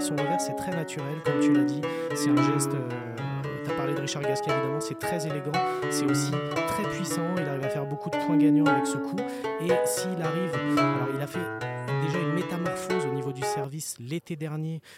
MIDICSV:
0, 0, Header, 1, 2, 480
1, 0, Start_track
1, 0, Key_signature, 3, "major"
1, 0, Tempo, 1092896
1, 72, Time_signature, 4, 2, 24, 8
1, 1513, Tempo, 1045296
1, 4393, Tempo, 1079137
1, 5353, Tempo, 1032702
1, 6175, End_track
2, 0, Start_track
2, 0, Title_t, "Lute"
2, 0, Program_c, 0, 24
2, 0, Note_on_c, 0, 54, 57
2, 0, Note_on_c, 0, 62, 67
2, 65, Note_off_c, 0, 62, 0
2, 70, Note_off_c, 0, 54, 0
2, 78, Note_on_c, 0, 61, 68
2, 82, Note_on_c, 0, 56, 53
2, 248, Note_off_c, 0, 56, 0
2, 316, Note_on_c, 0, 54, 54
2, 424, Note_off_c, 0, 54, 0
2, 433, Note_on_c, 0, 52, 47
2, 531, Note_off_c, 0, 61, 0
2, 543, Note_off_c, 0, 52, 0
2, 552, Note_on_c, 0, 50, 52
2, 552, Note_on_c, 0, 59, 60
2, 665, Note_off_c, 0, 50, 0
2, 679, Note_on_c, 0, 54, 48
2, 792, Note_off_c, 0, 54, 0
2, 804, Note_on_c, 0, 52, 58
2, 917, Note_off_c, 0, 52, 0
2, 924, Note_on_c, 0, 50, 52
2, 1025, Note_off_c, 0, 59, 0
2, 1037, Note_off_c, 0, 50, 0
2, 1041, Note_on_c, 0, 64, 73
2, 1047, Note_on_c, 0, 49, 52
2, 1216, Note_off_c, 0, 49, 0
2, 1275, Note_on_c, 0, 47, 49
2, 1388, Note_off_c, 0, 47, 0
2, 1395, Note_on_c, 0, 49, 54
2, 1506, Note_off_c, 0, 49, 0
2, 1510, Note_on_c, 0, 50, 48
2, 1624, Note_off_c, 0, 50, 0
2, 1626, Note_on_c, 0, 52, 54
2, 1745, Note_off_c, 0, 52, 0
2, 1751, Note_on_c, 0, 54, 50
2, 1868, Note_off_c, 0, 54, 0
2, 1876, Note_on_c, 0, 56, 61
2, 1979, Note_off_c, 0, 64, 0
2, 1990, Note_off_c, 0, 56, 0
2, 1993, Note_on_c, 0, 64, 72
2, 1999, Note_on_c, 0, 57, 60
2, 2171, Note_off_c, 0, 57, 0
2, 2241, Note_on_c, 0, 56, 58
2, 2353, Note_off_c, 0, 56, 0
2, 2364, Note_on_c, 0, 54, 52
2, 2456, Note_off_c, 0, 64, 0
2, 2475, Note_off_c, 0, 54, 0
2, 2475, Note_on_c, 0, 66, 78
2, 2481, Note_on_c, 0, 52, 50
2, 2593, Note_off_c, 0, 52, 0
2, 2605, Note_on_c, 0, 50, 54
2, 2715, Note_off_c, 0, 50, 0
2, 2724, Note_on_c, 0, 49, 53
2, 2834, Note_off_c, 0, 49, 0
2, 2835, Note_on_c, 0, 50, 55
2, 2907, Note_off_c, 0, 66, 0
2, 2921, Note_on_c, 0, 66, 53
2, 2942, Note_off_c, 0, 66, 0
2, 2944, Note_on_c, 0, 64, 78
2, 2947, Note_off_c, 0, 50, 0
2, 2949, Note_on_c, 0, 52, 60
2, 3067, Note_off_c, 0, 52, 0
2, 3071, Note_on_c, 0, 50, 59
2, 3188, Note_off_c, 0, 50, 0
2, 3193, Note_on_c, 0, 52, 49
2, 3308, Note_off_c, 0, 52, 0
2, 3315, Note_on_c, 0, 54, 60
2, 3429, Note_off_c, 0, 54, 0
2, 3434, Note_on_c, 0, 56, 51
2, 3649, Note_off_c, 0, 64, 0
2, 3663, Note_on_c, 0, 62, 70
2, 3778, Note_off_c, 0, 56, 0
2, 3898, Note_off_c, 0, 62, 0
2, 3908, Note_on_c, 0, 61, 82
2, 3916, Note_on_c, 0, 57, 58
2, 4087, Note_off_c, 0, 57, 0
2, 4146, Note_on_c, 0, 59, 54
2, 4263, Note_off_c, 0, 59, 0
2, 4266, Note_on_c, 0, 57, 57
2, 4371, Note_off_c, 0, 61, 0
2, 4379, Note_off_c, 0, 57, 0
2, 4381, Note_on_c, 0, 59, 78
2, 4386, Note_on_c, 0, 56, 58
2, 4501, Note_off_c, 0, 56, 0
2, 4505, Note_on_c, 0, 54, 56
2, 4624, Note_off_c, 0, 54, 0
2, 4626, Note_on_c, 0, 52, 53
2, 4747, Note_off_c, 0, 52, 0
2, 4756, Note_on_c, 0, 50, 57
2, 4856, Note_off_c, 0, 59, 0
2, 4862, Note_on_c, 0, 64, 90
2, 4864, Note_off_c, 0, 50, 0
2, 4866, Note_on_c, 0, 49, 60
2, 5043, Note_off_c, 0, 49, 0
2, 5115, Note_on_c, 0, 45, 52
2, 5228, Note_off_c, 0, 45, 0
2, 5236, Note_on_c, 0, 47, 62
2, 5346, Note_off_c, 0, 47, 0
2, 5355, Note_on_c, 0, 49, 58
2, 5467, Note_off_c, 0, 49, 0
2, 5475, Note_on_c, 0, 50, 62
2, 5588, Note_off_c, 0, 50, 0
2, 5601, Note_on_c, 0, 52, 56
2, 5711, Note_off_c, 0, 52, 0
2, 5716, Note_on_c, 0, 54, 65
2, 5804, Note_off_c, 0, 64, 0
2, 5828, Note_off_c, 0, 54, 0
2, 5828, Note_on_c, 0, 57, 65
2, 5830, Note_on_c, 0, 66, 79
2, 6002, Note_off_c, 0, 57, 0
2, 6071, Note_on_c, 0, 56, 58
2, 6175, Note_off_c, 0, 56, 0
2, 6175, Note_off_c, 0, 66, 0
2, 6175, End_track
0, 0, End_of_file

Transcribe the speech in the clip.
Son revers, c'est très naturel, comme tu l'as dit. C'est un geste. Euh, tu as parlé de Richard Gasquet, évidemment. C'est très élégant. C'est aussi très puissant. Il arrive à faire beaucoup de points gagnants avec ce coup. Et s'il arrive. Alors, il a fait déjà une métamorphose au niveau du service l'été dernier